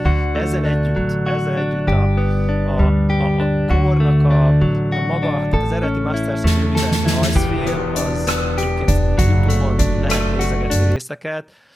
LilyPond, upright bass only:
\new Staff \with { instrumentName = "Upright bass" } { \clef bass \time 6/8 \key d \major \tempo 4. = 66 d,4. a,,4. | g,,4. d,4. | d,4. a,,4. | a,,4. e,4. |
e,,2~ e,,8 e,,8 | fis,,2~ fis,,8 fis,,8 | }